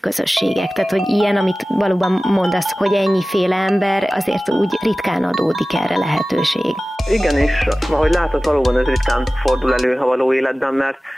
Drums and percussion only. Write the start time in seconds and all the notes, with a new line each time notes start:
6.99 closed hi-hat, crash
7.30 closed hi-hat
7.62 cross-stick
7.72 closed hi-hat
7.82 snare, clap, closed hi-hat
8.13 closed hi-hat
8.44 cross-stick, closed hi-hat
8.65 closed hi-hat
8.96 closed hi-hat
9.03 closed hi-hat
9.10 closed hi-hat
9.27 cross-stick, closed hi-hat
9.48 closed hi-hat
9.79 closed hi-hat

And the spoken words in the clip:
közösségek. Tehát, hogy ilyen, amit valóban mondasz, hogy ennyiféle ember, azért úgy ritkán adódik erre lehetőség. Igen, és ahogy látod, valóban ez ritkán fordul elő a való életben, mert